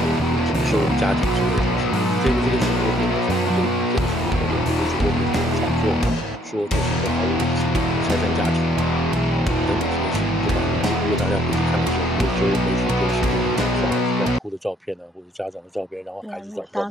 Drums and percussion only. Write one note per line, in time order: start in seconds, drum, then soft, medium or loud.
0.54 open hi-hat medium
1.23 kick loud
1.23 open hi-hat medium
1.58 kick medium
1.93 open hi-hat medium
2.26 kick medium
2.61 snare loud
2.61 open hi-hat medium
3.30 open hi-hat medium
3.98 kick loud
3.98 open hi-hat medium
4.32 kick medium
4.66 open hi-hat medium
4.84 snare soft
5.00 kick medium
5.34 snare loud
5.34 open hi-hat medium
6.02 kick medium
6.02 crash medium
6.71 kick loud
6.71 crash loud
7.06 ride medium
7.40 ride loud
7.59 snare soft
7.75 kick medium
7.75 ride medium
8.09 snare loud
8.09 ride loud
8.45 ride medium
8.78 ride medium
9.13 ride medium
9.47 kick loud
9.47 ride medium
9.81 ride medium
10.15 ride medium
10.49 kick medium
10.49 ride medium
10.84 snare loud
10.84 ride loud
11.19 ride medium
11.53 ride loud
11.87 ride medium
12.20 kick loud
12.20 ride loud
12.55 ride medium
12.89 ride loud
13.08 snare soft
13.23 kick medium
13.23 ride medium
13.58 snare loud
13.58 ride medium
13.92 ride medium
14.26 ride medium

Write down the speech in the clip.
有什么收容家庭之类的东西。结果这个事情就变成什么？这个这个事情就变成美国主流媒体去炒作，说这是一个毫无人性、拆散家庭。等等这些事情，就把你如果大家回去看的时候，那个所有媒体都是这个小孩子在哭的照片啊，或者家长的照片，然后孩子找到妈妈。